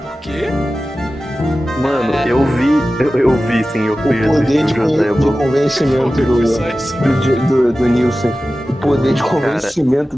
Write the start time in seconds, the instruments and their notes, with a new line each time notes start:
0.04 bandoneon A#4 E5
0.25 double bass D2, grand piano D2 D3 F3 A#3 D4 G4, bandoneon D5 F5
0.47 grand piano D2 D3 F3 A#3 D4 G4, double bass D2
0.74 bandoneon E5 G5
0.94 grand piano D2 D3 F3 A#3 D4 G4, double bass D2, bandoneon A5
0.98 bandoneon F5
1.18 double bass C#2, bandoneon E5 G5
1.24 grand piano C2
1.28 grand piano C#2
1.34 grand piano D2
1.39 grand piano D#2 D#3 F3 A#3 F4, double bass D#2
1.43 bandoneon A#4 F5
1.66 bandoneon C5 D#5
2.09 grand piano A#1 A#2 D#3 F3 A#3 F4, double bass A#1, bandoneon A4 C5
2.33 double bass D#2, grand piano D#2 D#3 F3 A#3 F4
2.57 bandoneon A#4 D5
2.79 grand piano A#1 A#2 D#3 F3 A#3 F4, double bass A#1
3.04 bandoneon C5 D#5
3.26 double bass A1, grand piano A1 A2 D3 F3 A3 F4, bandoneon D5 F5
3.62 bandoneon A#4 D5
3.96 double bass A1, grand piano A1 A2 D3 F3 A3 F4, bandoneon C#5 E5
4.19 double bass A1, grand piano A1 A2 E3 A3 C#4 A4
4.44 bandoneon E5 G5
4.56 bandoneon F5 A5
4.67 double bass E1, grand piano E1 E2 E3 A3 C#4 A4
4.93 bandoneon A4 C#5
5.04 bandoneon A4 D5
5.14 grand piano D2 D3 E3 A3 D4 A4, double bass D2
5.39 bandoneon C#5 E5
5.85 double bass A1, grand piano A1 A2 E3 A3 D4 A4, bandoneon D5 F5
6.09 grand piano D2 D3 E3 A3 D4 A4, double bass D2, bandoneon A4 D5
6.49 bandoneon F5
6.55 double bass A1, grand piano A1 A2 E3 A3 D4 A4, bandoneon A4 E5
6.79 double bass F1
6.84 grand piano E2
6.90 grand piano F2
6.95 grand piano F#2
7.01 double bass G1, grand piano G1 G2 G3 A#3 D4 A4, bandoneon D5 F5
7.38 bandoneon E5 G5
7.49 bandoneon A#4 E5
7.72 grand piano D2 D3 G3 A#3 D4 A4, double bass D2, bandoneon D5 F5
7.94 grand piano G1 G2 G3 A#3 D4 A4, double bass G1
8.42 double bass D2, grand piano D2 D3 G3 A#3 D4 A4
8.65 double bass G1, bandoneon A4 C#5
8.71 grand piano F#1
8.76 grand piano G1, bandoneon A#4 D5
8.82 grand piano G#1, bandoneon C#5
8.86 grand piano A1 A2 G3 D4 E4 A4, double bass A1
8.93 bandoneon A#4 D5
9.14 bandoneon C#5 E5